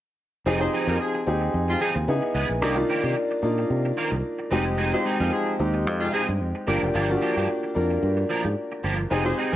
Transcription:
0.46 fingered electric bass F1, clean electric guitar F3 C4 D#4 G#4, grand piano C4 D#4 G4 G#4
0.60 horn section G#3 F4 C5, grand piano C4 D#4 G4 G#4, muted clean electric guitar stroke
0.73 clean electric guitar F3 C4 D#4 G#4
0.87 fingered electric bass F2, clean electric guitar F3 C4 D#4 G#4, horn section A#3 G4 A#4
1.00 horn section F3 D#4 G#4, muted clean electric guitar stroke
1.14 muted clean electric guitar stroke
1.27 fingered electric bass D#2, grand piano C4 D#4 G4 G#4
1.41 muted clean electric guitar stroke
1.54 fingered electric bass F2
1.68 horn section C3 G#3 F4, muted clean electric guitar stroke
1.80 clean electric guitar F3 C4 D#4 G#4, horn section F3 D#4 G#4
1.95 fingered electric bass D#2, muted clean electric guitar stroke
2.08 fingered electric bass C#3, grand piano B3 D#4 E4 G#4
2.22 muted clean electric guitar stroke
2.34 fingered electric bass C#2, clean electric guitar G#3 B3 E4 G#4
2.49 fingered electric bass A#1, muted clean electric guitar stroke
2.61 fingered electric bass C2, clean electric guitar D#3 A#3 C4 G4, grand piano A#3 D4 D#4 G4
2.75 grand piano A#3 D4 D#4 F4, muted clean electric guitar stroke
2.89 clean electric guitar D#3 A#3 C4 G4
3.04 fingered electric bass C3, clean electric guitar D#3 A#3 C4 G4
3.16 muted clean electric guitar stroke
3.31 muted clean electric guitar stroke
3.42 fingered electric bass A#2, grand piano A#3 D4 D#4 F4
3.58 muted clean electric guitar stroke
3.70 fingered electric bass C3
3.85 muted clean electric guitar stroke
3.97 clean electric guitar D#3 A#3 C4 A#4
4.11 fingered electric bass C2, muted clean electric guitar stroke
4.39 muted clean electric guitar stroke
4.51 fingered electric bass F1, clean electric guitar G#3 C4 D#4 G#4, grand piano G#3 C4 D#4 G4
4.66 muted clean electric guitar stroke
4.78 clean electric guitar G#3 C4 D#4 G#4
4.92 grand piano G#3 C4 D#4 G4, horn section G#3 F4 C5, muted clean electric guitar stroke
5.05 clean electric guitar G#3 C4 D#4 G#4
5.19 fingered electric bass F2, clean electric guitar G#3 C4 D#4 G#4, horn section A#3 G4 A#4
5.32 horn section F3 D#4 G#4, muted clean electric guitar stroke
5.46 muted clean electric guitar stroke
5.59 fingered electric bass D#2, grand piano G#3 C4 D#4 G4
5.74 muted clean electric guitar stroke
5.87 fingered electric bass F2
6.01 horn section C3 G#3 F4, muted clean electric guitar stroke
6.13 horn section F3 D#4 G#4, clean electric guitar G#3 C4 D#4 G#4
6.28 fingered electric bass G2, muted clean electric guitar stroke
6.41 fingered electric bass F2
6.55 muted clean electric guitar stroke
6.67 fingered electric bass G1, clean electric guitar F3 A#3 D4 G4, grand piano A#3 D4 F4 G4
6.82 fingered electric bass F1, muted clean electric guitar stroke
6.94 fingered electric bass G1, clean electric guitar F3 A#3 D4 G4
7.09 grand piano A#3 D4 F4 F#4, muted clean electric guitar stroke
7.17 clean electric guitar F3, grand piano G4
7.22 clean electric guitar A#3 D4 G4
7.36 fingered electric bass G2, clean electric guitar F3 A#3 D4 G4
7.49 muted clean electric guitar stroke
7.63 muted clean electric guitar stroke
7.75 fingered electric bass F2, grand piano A#3 D4 F4 A#4
7.90 muted clean electric guitar stroke
8.03 fingered electric bass G2
8.17 muted clean electric guitar stroke
8.29 clean electric guitar F3 A#3 D4 A#4
8.44 fingered electric bass G#2, muted clean electric guitar stroke
8.72 muted clean electric guitar stroke
8.84 fingered electric bass G1, clean electric guitar F3 A#3 D4 G4
8.98 muted clean electric guitar stroke
9.10 fingered electric bass F1, clean electric guitar G#3 C4 D#4 G#4, grand piano C4 D#4 G4 G#4
9.24 horn section G#3 F4 C5, grand piano C4 D#4 G4 G#4, muted clean electric guitar stroke
9.37 clean electric guitar G#3 C4 D#4 G#4
9.52 horn section A#3 G4 A#4, clean electric guitar D#4 G#4

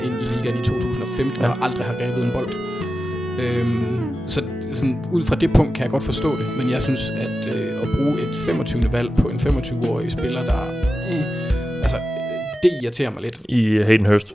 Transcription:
Already playing: clean electric guitar A2 E3 A3 C4, steel-string acoustic guitar E3 C4 E4 F#4, lead electric guitar A4
0.12 clean electric guitar A3, steel-string acoustic guitar E4
0.45 clean electric guitar C4, steel-string acoustic guitar F#4, lead electric guitar F#4
0.78 clean electric guitar B2, steel-string acoustic guitar F#3
1.12 clean electric guitar A3, steel-string acoustic guitar D#4
1.45 clean electric guitar F#3, steel-string acoustic guitar F#4
1.79 steel-string acoustic guitar A3, clean electric guitar A3, lead electric guitar B4
2.13 clean electric guitar F#3, steel-string acoustic guitar D#4
2.46 clean electric guitar A3, steel-string acoustic guitar F#4, lead electric guitar G#4
2.79 clean electric guitar F#2, steel-string acoustic guitar E3, lead electric guitar F#4
3.13 clean electric guitar A3, steel-string acoustic guitar C#4
3.47 clean electric guitar E3, steel-string acoustic guitar F#4
3.80 steel-string acoustic guitar A3, clean electric guitar A3
4.14 clean electric guitar E3, steel-string acoustic guitar C#4
4.47 clean electric guitar A3, steel-string acoustic guitar F#4
4.81 clean electric guitar A2, steel-string acoustic guitar E3
5.14 steel-string acoustic guitar E3, clean electric guitar A3
5.48 steel-string acoustic guitar A3, clean electric guitar E4
5.81 clean electric guitar E3, steel-string acoustic guitar E3
6.14 steel-string acoustic guitar B3, clean electric guitar C#4, lead electric guitar A4
6.31 steel-string acoustic guitar C#4
6.48 steel-string acoustic guitar A3, clean electric guitar E4
6.81 clean electric guitar A2, steel-string acoustic guitar E3, lead electric guitar C#5
7.15 steel-string acoustic guitar E3, clean electric guitar A3
7.48 steel-string acoustic guitar A3, clean electric guitar E4, lead electric guitar B4
7.82 clean electric guitar E3, steel-string acoustic guitar E3, lead electric guitar A4
8.15 clean electric guitar B3, steel-string acoustic guitar C#4
8.33 clean electric guitar C#4
8.49 steel-string acoustic guitar A3, clean electric guitar E4
8.82 clean electric guitar B2, steel-string acoustic guitar E3, kick, closed hi-hat
9.15 clean electric guitar F#3, steel-string acoustic guitar B3, closed hi-hat
9.49 steel-string acoustic guitar E4, clean electric guitar E4, kick, snare, closed hi-hat
9.82 clean electric guitar E3, steel-string acoustic guitar B3, snare, closed hi-hat
10.17 clean electric guitar B3, steel-string acoustic guitar F#4, lead electric guitar B4, closed hi-hat
10.49 clean electric guitar E4, steel-string acoustic guitar E4, kick, closed hi-hat
10.83 clean electric guitar B2, steel-string acoustic guitar E3, lead electric guitar C#5, kick, closed hi-hat
11.16 clean electric guitar F#3, steel-string acoustic guitar B3, closed hi-hat
11.50 steel-string acoustic guitar E4, clean electric guitar E4, lead electric guitar B4, kick, closed hi-hat
11.83 lead electric guitar E5, kick, crash
12.54 lead electric guitar D#5

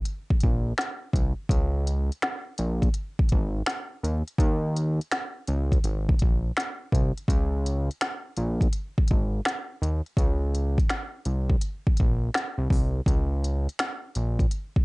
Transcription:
0.05 closed hi-hat
0.30 kick
0.40 analog synth bass A#1, kick, closed hi-hat
0.78 finger snap, snare, closed hi-hat
1.14 analog synth bass C2, kick, closed hi-hat
1.49 analog synth bass C#2, kick, closed hi-hat
1.87 closed hi-hat
2.12 closed hi-hat
2.22 finger snap, snare, closed hi-hat
2.58 analog synth bass A#1, closed hi-hat
2.82 kick, closed hi-hat
2.94 closed hi-hat
3.19 kick
3.29 analog synth bass G#1, kick, closed hi-hat
3.67 finger snap, snare, closed hi-hat
4.04 analog synth bass D#2, closed hi-hat
4.28 closed hi-hat
4.39 analog synth bass D#2, kick, closed hi-hat
4.76 closed hi-hat
5.01 closed hi-hat
5.12 finger snap, snare, closed hi-hat
5.47 analog synth bass C#2, closed hi-hat
5.72 kick, closed hi-hat
5.84 analog synth bass G#1, closed hi-hat
6.09 kick
6.19 analog synth bass A#1, kick, closed hi-hat
6.57 finger snap, snare, closed hi-hat
6.92 analog synth bass C2, kick, closed hi-hat
7.17 closed hi-hat
7.28 analog synth bass C#2, kick, closed hi-hat
7.66 closed hi-hat
7.91 closed hi-hat
8.01 finger snap, snare, closed hi-hat
8.37 analog synth bass A#1, closed hi-hat
8.61 kick, closed hi-hat
8.73 closed hi-hat
8.98 kick
9.08 analog synth bass G#1, kick, closed hi-hat
9.45 finger snap, snare, closed hi-hat
9.82 analog synth bass D#2, closed hi-hat
10.06 closed hi-hat
10.17 analog synth bass C#2, kick, closed hi-hat
10.55 closed hi-hat
10.78 kick, closed hi-hat
10.90 finger snap, snare, closed hi-hat
11.25 analog synth bass C2, closed hi-hat
11.50 kick
11.62 closed hi-hat
11.87 kick
11.97 analog synth bass A#1, kick, closed hi-hat
12.34 finger snap, snare, closed hi-hat
12.58 analog synth bass C2
12.70 analog synth bass C2, kick, open hi-hat
13.06 analog synth bass C#2, kick, closed hi-hat
13.44 closed hi-hat
13.69 closed hi-hat
13.79 finger snap, snare, closed hi-hat
14.15 analog synth bass A#1, closed hi-hat
14.39 kick, closed hi-hat
14.51 closed hi-hat
14.76 kick

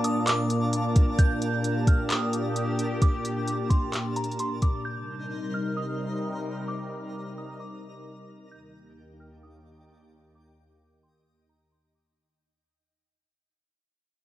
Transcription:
Already playing: analog synth pad A#2 A#3 D4 A5, synth texture D4 A#4 A5, downlifter
0.04 synth bell D#6, closed hi-hat
0.27 synth bell D6, clap, closed hi-hat
0.50 closed hi-hat
0.73 closed hi-hat
0.96 kick, closed hi-hat
1.19 analog synth pad G4, synth bell G6, kick, closed hi-hat
1.42 closed hi-hat
1.64 closed hi-hat
1.87 synth bell F6, kick, closed hi-hat
2.10 synth bell D#6, clap, closed hi-hat
2.33 closed hi-hat
2.56 closed hi-hat
2.79 closed hi-hat
3.02 synth bell D6, kick, closed hi-hat
3.25 closed hi-hat
3.48 closed hi-hat
3.70 synth bell C6, kick, closed hi-hat
3.93 clap, closed hi-hat
4.16 synth bell A#5, closed hi-hat
4.24 closed hi-hat
4.32 closed hi-hat
4.39 synth bell C6, closed hi-hat
4.62 synth bell D6, kick, closed hi-hat
4.85 analog synth pad C3 G3 D#4 A#4, synth texture D#4 C5 A#5, synth bell G6
5.54 synth bell F6
5.77 synth bell D#6
6.68 synth texture A#4, synth bell D6
7.38 synth bell D#6
7.60 synth bell D6
8.51 analog synth pad D#2 D#3 A#3 G4, synth texture D4 G5, synth bell G6
9.20 synth bell F6
9.43 synth bell D#6
10.35 synth texture D#5, synth bell D6
11.03 synth bell C6
11.49 synth bell A#5
11.72 synth bell C6
11.95 synth bell D6

